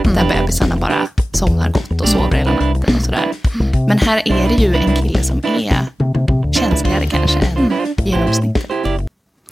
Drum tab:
CC |----------------|----------------|----------------|x---------------|
HH |xxxx-xxxxxxx-xox|xxxx-xxxxxxx--ox|xxxx-xxx--------|-xxx-xoxxxxx-xox|
SD |----o-------o---|----o--o----o---|----o--oo-------|----o--o----o---|
T1 |----------------|----------------|----------oo----|----------------|
T2 |----------------|----------------|------------o---|----------------|
FT |----------------|----------------|--------------oo|----------------|
BD |o---o---o-o-o---|o---o---o-o-o---|o---o---o---o---|o---o---o---o---|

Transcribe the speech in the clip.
Mm. Där bebisarna bara somnar gott och mm. sover mm. hela natten och sådär. Mm. Men här är det ju en kille som är känsligare kanske än mm. genomsnittet.